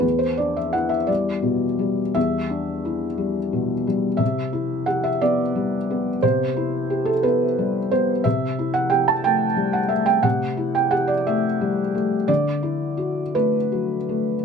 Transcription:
<<
  \new Staff \with { instrumentName = "Felt piano" } { \time 6/8 \key e \minor \tempo 4. = 59 b'16 c''16 d''16 e''16 fis''16 e''16 d''4. | e''2~ e''8 r8 | e''4 fis''16 e''16 d''4. | c''4~ c''16 a'16 b'4 c''8 |
e''8. fis''16 g''16 a''16 g''8. fis''16 e''16 g''16 | fis''8. g''16 fis''16 d''16 e''4 r8 | d''4. b'4. | }
  \new Staff \with { instrumentName = "Felt piano" } { \time 6/8 \key e \minor e,8 d'8 e'8 g8 b,8 g8 | e,8 d'8 e'8 g8 b,8 g8 | c8 e'8 g'8 b8 g8 b8 | c8 e'8 g'8 b8 g8 b8 |
c8 e'8 g'8 a8 g8 a8 | c8 e'8 g'8 a8 g8 a8 | d8 e'8 fis'8 a8 fis8 a8 | }
>>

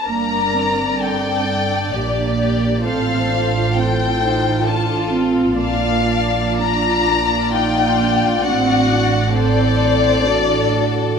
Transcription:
<<
  \new Staff \with { instrumentName = "Violin section" } { \time 3/4 \key g \minor \tempo 4 = 66 bes''4 g''4 d''4 | f''4 g''4 a''8 r8 | f''4 bes''4 g''4 | fis''4 d''2 | }
  \new Staff \with { instrumentName = "Violin section" } { \time 3/4 \key g \minor << { d''2. | c''4 c''4 a'4 | d''2.~ | d''4 c''4 a'4 | } \\ { bes'4 a'4 g'8 g'8 | a'4 a'4 f'4 | d'8 d'4. f'4 | fis'4 a'4 a'4 | } >> }
  \new Staff \with { instrumentName = "Viola section" } { \time 3/4 \key g \minor << { d'4 c'8 d'4. | f'2.~ | f'4 f'4 ees'8 d'8 | d'2 fis'4 | } \\ { bes8 c'8 d'4 bes4 | c'8 d'8 c'8 ees'8 d'8 c'8 | bes4 d'8 bes4. | c'8 d'8 c'8 c'8 d'4 | } >> }
  \new Staff \with { instrumentName = "Cello section" } { \clef bass \time 3/4 \key g \minor g,2 bes,4 | a,2. | bes,2. | a,2. | }
  \new Staff \with { instrumentName = "Double bass section" } { \clef bass \time 3/4 \key g \minor g,,2 bes,,4 | a,,2. | bes,,2. | a,,2. | }
>>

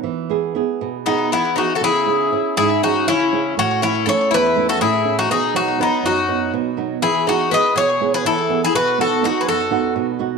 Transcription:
<<
  \new Staff \with { instrumentName = "Bouzouki" } { \time 7/8 \key e \major \tempo 4 = 121 r2 dis'8 e'8 fis'16. a'32 | gis'4. gis'8 fis'8 e'4 | fis'8 e'8 cis''8 b'8. a'16 gis'8. fis'16 | gis'8 fis'8 dis'8 fis'4 r4 |
gis'8 fis'8 dis''8 cis''8. b'16 a'8. gis'16 | b'8 a'8 fis'16. b'32 a'4 r4 | }
  \new Staff \with { instrumentName = "Bouzouki" } { \time 7/8 \key e \major r2 b8 b8 dis'16. fis'32 | e'4. e'8 dis'8 cis'4 | cis'8 cis'8 a'8 e'8. fis'16 e'8. dis'16 | dis'8 dis'8 b8 dis'4 r4 |
e'8 dis'8 b'8 gis'8. gis'16 e'8. e'16 | fis'8 fis'8 dis'16. gis'32 fis'4 r4 | }
  \new Staff \with { instrumentName = "Nylon-string guitar" } { \time 7/8 \key e \major e8 <b e' gis'>8 <b e' gis'>8 b,8 <b e' gis'>8 e8 <b e' gis'>8 | cis8 <cis' e' gis'>8 <cis' e' gis'>8 gis,8 <cis' e' gis'>8 cis8 <cis' e' gis'>8 | a,8 <a cis' e'>8 <a cis' e'>8 e,8 <a cis' e'>8 a,8 <a cis' e'>8 | b,8 <fis b dis'>8 <fis b dis'>8 fis,8 <fis b dis'>8 b,8 <fis b dis'>8 |
e8 <b e' gis'>8 <b e' gis'>8 b,8 <b e' gis'>8 e8 <b e' gis'>8 | b,8 <b dis' fis'>8 <b dis' fis'>8 fis,8 <b dis' fis'>8 b,8 <b dis' fis'>8 | }
>>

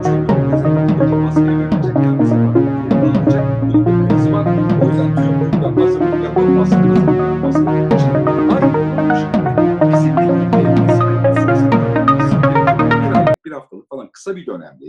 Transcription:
<<
  \new Staff \with { instrumentName = "Soft synth lead" } { \time 4/4 \key ees \minor \tempo 4 = 126 ees'16 r16 des'8 r16 ees'8 r16 ees'8 r16 ees'8 r8. | des'16 r16 bes8 r16 des'8 r16 des'8 r16 des'8 r8. | f'16 r16 ees'8 r16 f'8 r16 ees'8 r16 des'8 r8. | ges'16 r16 f'8 r16 ges'8 r16 ges'8 r16 ges'8 r8. |
ees'16 r16 des'8 r16 ees'8 r16 ees'8 r16 ees'8 r8. | f'16 r16 ees'8 r16 f'8 r16 f'8 r16 f'8 r8. | des'16 r16 bes8 r16 des'8 r16 des'8 r16 bes8 r8. | }
  \new Staff \with { instrumentName = "Synth arpeggio sound" } { \time 4/4 \key ees \minor ges'16 r16 bes'16 r16 ees'16 ees''16 ees'16 r16 des'16 bes'16 r16 ees'16 ges''16 r16 ees'16 ges'16 | ees'16 r16 ees'16 ees'16 r16 f'16 des'16 r16 bes16 ees'16 r16 ees'16 ees''16 r16 des'16 ees'16 | f'16 r16 bes'16 r16 ees'16 ees''16 ees'16 r16 des'16 bes'16 r16 f''16 bes'16 bes'16 f'16 f'16 | ees'16 r16 ees'16 ees'16 r16 ges'16 des'16 r16 bes16 ees'16 r16 ees'16 ees''16 r16 des'16 ees'16 |
ges'16 r16 bes'16 r16 ees'16 ees''16 ees'16 r16 des'16 bes'16 r16 ees'16 ges''16 r16 ees'16 ges'16 | ees'16 r16 ees'16 ees'16 r16 f'16 des'16 r16 bes16 ees'16 r16 ees'16 ees''16 r16 des'16 ees'16 | f'16 r16 bes'16 r16 ees'16 ees''16 ees'16 r16 des'16 bes'16 f'16 ees'16 bes'16 r16 f'16 ees'16 | }
  \new Staff \with { instrumentName = "Analog synth pad" } { \clef bass \time 4/4 \key ees \minor << { <ees ges'>1 | <bes, des'>1~ | <bes, des'>1 | ges'1~ |
ges'1 | <bes, des'>1~ | <bes, des'>1 | } \\ { bes1 | f1 | ees1 | bes1 |
aes1 | f1 | ees1 | } >> }
  \new Staff \with { instrumentName = "Supersaw synth" } { \clef bass \time 4/4 \key ees \minor ees16 r16 des8 r16 ees8 r16 ees8 r16 ees8 r8. | des16 r16 bes,8 r16 des8 r16 des8 r16 des8 r8. | f16 r16 ees8 r16 f8 r16 ees8 r16 des8 r8. | ges16 r16 f8 r16 ges8 r16 ges8 r16 ges8 r8. |
ees16 r16 des8 r16 ees8 r16 ees8 r16 ees8 r8. | f16 r16 ees8 r16 f8 r16 f8 r16 f8 r8. | des16 r16 bes,8 r16 des8 r16 des8 r16 bes,8 r8. | }
  \new DrumStaff \with { instrumentName = "Drums" } \drummode { \time 4/4 r8 toml8 r8. toml16 r4 r8 toml8 | r4 r4 toml8 toml8 r4 | r8 toml8 r8. toml16 r4 r8 toml8 | r4 r4 toml8 toml8 r4 |
r8 toml8 r8. toml16 r4 r8 toml8 | r4 r4 toml8 toml8 r4 | r8 toml8 r8. toml16 r4 r8 toml8 | }
>>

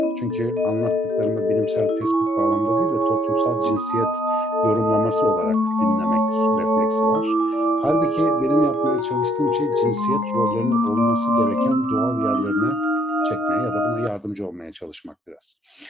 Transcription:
\new Staff \with { instrumentName = "Vibraphone" } { \time 7/8 \key b \major \tempo 4 = 120 << { r4 dis''8. r4. r16 | r16 cis'''8 r2 r8. | r16 dis'''8 r2 r8. | r16 cis'''8 r2 r8. |
r16 d'''8 r2 r8. | \key ees \dorian r16 bes''8 r4. c'''8 r8. | r16 d'''8 r4. e'''8 r8. | r16 f'''8 r2 r8. | } \\ { b8 a'8. r16 a'8 g'8 a'8 dis''8 | e'8 gis''16 cis''16 cis'''16 gis''16 cis''16 gis'16 cis'''16 gis''16 cis''16 gis'16 cis'''16 gis''16 | b8 a''16 dis''16 dis'''16 a''16 dis''16 a'16 dis'''16 a''16 dis''16 a'16 dis'''16 a''16 | a8 a''16 cis''16 cis'''16 a''16 cis''16 a'16 cis'''16 a''16 cis''16 a'16 cis'''16 a''16 |
e'8 gis''16 d''16 d'''16 gis''16 d''16 gis'16 d'''16 gis''16 d''16 gis'16 d'''16 gis''16 | ges'8 aes''16 bes'16 bes''16 aes''16 bes'16 aes'16 aes8 bes''16 c''16 c'''16 bes''16 | bes8 c'''16 d''16 d'''16 c'''16 d''16 c''16 c'8 d'''16 e''16 e'''16 d'''16 | ees'8 ees'''16 f''16 f'''16 ees'''16 f''16 ees''16 f'''16 ees'''16 f''16 ees''16 f'''16 ees'''16 | } >> }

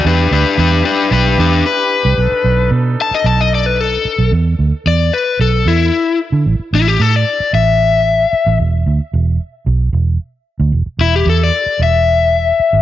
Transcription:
<<
  \new Staff \with { instrumentName = "Overdriven electric guitar" } { \time 4/4 \key e \minor \tempo 4 = 112 <d' b'>8 <d' b'>8 <d' b'>8 <d' b'>8 <d' b'>8 <d' b'>8 b'4~ | b'4 r8 a''16 dis''16 a''16 dis''16 d''16 b'16 a'4 | r4 d''8 b'8 a'8 e'4 r8 | r8 e'16 g'16 a'16 d''8. e''2 |
r1 | r8 e'16 g'16 a'16 d''8. e''2 | }
  \new Staff \with { instrumentName = "Horn section" } { \time 4/4 \key e \minor << { <e' g'>1 | <dis' a'>1 | r1 | r1 |
r1 | r1 | } \\ { d'1~ | d'1 | r1 | r1 |
r1 | r1 | } >> }
  \new Staff \with { instrumentName = "Fingered electric bass" } { \clef bass \time 4/4 \key e \minor e,8 d,16 r16 e,8 r8 b,,8 e,8 r8. c,16 | b,,16 r16 b,,8 b,8 r8 b,,4. r16 b,,16 | e,8 d,16 r16 e,8 r8 b,,8 e,8 r8. d16 | a,,16 r16 a,,8 a,8 r8 a,,4. r16 a,,16 |
e,,8 d,16 r16 e,,8 r8 b,,8 e,,8 r8. d,16 | e,,16 r16 e,,8 e,8 r8 e,,4. r16 gis,,16 | }
>>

